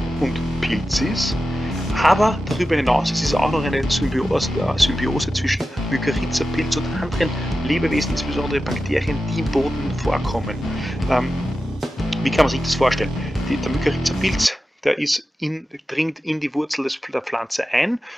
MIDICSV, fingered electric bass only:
0, 0, Header, 1, 2, 480
1, 0, Start_track
1, 0, Key_signature, 2, "minor"
1, 0, Tempo, 776197
1, 576, Time_signature, 4, 2, 24, 8
1, 8941, End_track
2, 0, Start_track
2, 0, Title_t, "Fingered electric bass"
2, 0, Program_c, 0, 33
2, 0, Note_on_c, 0, 28, 100
2, 433, Note_off_c, 0, 28, 0
2, 459, Note_on_c, 0, 23, 84
2, 569, Note_off_c, 0, 23, 0
2, 580, Note_on_c, 0, 23, 97
2, 800, Note_off_c, 0, 23, 0
2, 816, Note_on_c, 0, 28, 95
2, 1038, Note_off_c, 0, 28, 0
2, 1058, Note_on_c, 0, 23, 97
2, 1168, Note_off_c, 0, 23, 0
2, 1177, Note_on_c, 0, 26, 100
2, 1398, Note_off_c, 0, 26, 0
2, 1418, Note_on_c, 0, 23, 81
2, 1527, Note_off_c, 0, 23, 0
2, 1536, Note_on_c, 0, 23, 86
2, 1757, Note_off_c, 0, 23, 0
2, 1775, Note_on_c, 0, 33, 94
2, 1996, Note_off_c, 0, 33, 0
2, 2014, Note_on_c, 0, 26, 100
2, 2236, Note_off_c, 0, 26, 0
2, 2250, Note_on_c, 0, 23, 78
2, 2362, Note_off_c, 0, 23, 0
2, 2371, Note_on_c, 0, 28, 97
2, 2482, Note_off_c, 0, 28, 0
2, 2488, Note_on_c, 0, 23, 80
2, 2601, Note_off_c, 0, 23, 0
2, 2614, Note_on_c, 0, 23, 83
2, 2724, Note_off_c, 0, 23, 0
2, 2730, Note_on_c, 0, 26, 95
2, 2842, Note_off_c, 0, 26, 0
2, 2852, Note_on_c, 0, 23, 84
2, 2963, Note_off_c, 0, 23, 0
2, 2971, Note_on_c, 0, 29, 93
2, 3194, Note_off_c, 0, 29, 0
2, 3215, Note_on_c, 0, 23, 87
2, 3436, Note_off_c, 0, 23, 0
2, 3570, Note_on_c, 0, 33, 99
2, 3794, Note_off_c, 0, 33, 0
2, 3810, Note_on_c, 0, 28, 93
2, 4266, Note_off_c, 0, 28, 0
2, 4290, Note_on_c, 0, 23, 83
2, 4402, Note_off_c, 0, 23, 0
2, 4411, Note_on_c, 0, 23, 91
2, 4635, Note_off_c, 0, 23, 0
2, 4649, Note_on_c, 0, 28, 98
2, 4874, Note_off_c, 0, 28, 0
2, 4893, Note_on_c, 0, 23, 89
2, 5004, Note_off_c, 0, 23, 0
2, 5015, Note_on_c, 0, 26, 94
2, 5237, Note_off_c, 0, 26, 0
2, 5257, Note_on_c, 0, 23, 81
2, 5367, Note_off_c, 0, 23, 0
2, 5376, Note_on_c, 0, 23, 80
2, 5598, Note_off_c, 0, 23, 0
2, 5613, Note_on_c, 0, 33, 88
2, 5837, Note_off_c, 0, 33, 0
2, 5857, Note_on_c, 0, 26, 101
2, 6079, Note_off_c, 0, 26, 0
2, 6090, Note_on_c, 0, 23, 86
2, 6204, Note_off_c, 0, 23, 0
2, 6215, Note_on_c, 0, 28, 97
2, 6327, Note_off_c, 0, 28, 0
2, 6334, Note_on_c, 0, 23, 80
2, 6446, Note_off_c, 0, 23, 0
2, 6459, Note_on_c, 0, 23, 84
2, 6569, Note_off_c, 0, 23, 0
2, 6580, Note_on_c, 0, 26, 100
2, 6689, Note_off_c, 0, 26, 0
2, 6702, Note_on_c, 0, 23, 78
2, 6811, Note_off_c, 0, 23, 0
2, 6819, Note_on_c, 0, 29, 94
2, 7041, Note_off_c, 0, 29, 0
2, 7065, Note_on_c, 0, 23, 84
2, 7285, Note_off_c, 0, 23, 0
2, 7420, Note_on_c, 0, 33, 95
2, 7643, Note_off_c, 0, 33, 0
2, 7659, Note_on_c, 0, 28, 100
2, 8115, Note_off_c, 0, 28, 0
2, 8146, Note_on_c, 0, 23, 81
2, 8255, Note_off_c, 0, 23, 0
2, 8260, Note_on_c, 0, 23, 95
2, 8483, Note_off_c, 0, 23, 0
2, 8500, Note_on_c, 0, 28, 96
2, 8723, Note_off_c, 0, 28, 0
2, 8746, Note_on_c, 0, 23, 91
2, 8855, Note_off_c, 0, 23, 0
2, 8861, Note_on_c, 0, 26, 90
2, 8941, Note_off_c, 0, 26, 0
2, 8941, End_track
0, 0, End_of_file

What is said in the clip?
und Pilz ist, aber darüber hinaus es ist es auch noch eine Symbiose, äh, Symbiose zwischen Mykorrhiza-Pilz und anderen Lebewesen, insbesondere Bakterien, die im Boden vorkommen. Ähm, wie kann man sich das vorstellen? Die, der Mykorrhiza-Pilz, der ist in, dringt in die Wurzel des, der Pflanze ein